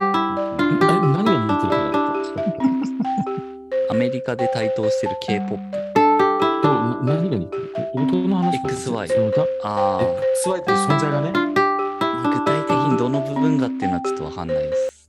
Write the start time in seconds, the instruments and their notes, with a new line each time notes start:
Already playing: balafon G3 A5, kora G4
0.14 kora E4
0.37 balafon D5
0.59 balafon D4, kora F4
0.81 kora G4
1.03 balafon G4
1.25 kora E4, balafon G4
1.49 kora D4
1.70 kora E4, balafon G4 D5
1.92 kora D4, balafon G4
2.15 balafon G4
2.38 balafon E5
2.60 balafon C4
3.05 balafon G5
3.27 balafon G4
3.72 balafon C5
3.94 balafon C5
4.39 balafon C5 G5
4.61 balafon C5
4.83 balafon C5
5.06 balafon A5
5.28 balafon G3
5.73 balafon D5
5.95 balafon D4, kora A4
6.19 kora G4
6.40 kora E4, balafon G4
6.63 kora D4, balafon G4
7.07 balafon G4 D5
7.53 balafon G4
7.75 balafon E5
7.97 balafon C4
8.43 balafon G5
8.65 balafon G4
9.10 balafon C5
9.32 balafon C5
9.77 balafon C5 G5
9.99 balafon C5
10.22 balafon C5
10.44 balafon A5
10.67 balafon G3, kora G4
10.90 kora E4
11.12 balafon D5
11.34 balafon D4, kora F4
11.56 kora G4
11.79 balafon G4
12.01 kora E4, balafon G4
12.24 kora D4
12.46 kora E4, balafon G4 D5
12.69 kora D4, balafon G4
12.91 balafon G4
13.14 balafon E5
13.36 balafon C4
13.82 balafon G5
14.05 balafon G4
14.49 balafon C5
14.72 balafon C5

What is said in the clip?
似てない。え、何が似てるかだった？さっき アメリカで台頭してる K-POP。と、な何が似てる？お音の話かな？XY そのだああ、XY っていう存在がね？まあ、具体的にどの部分がっていうのはちょっとわかんないです。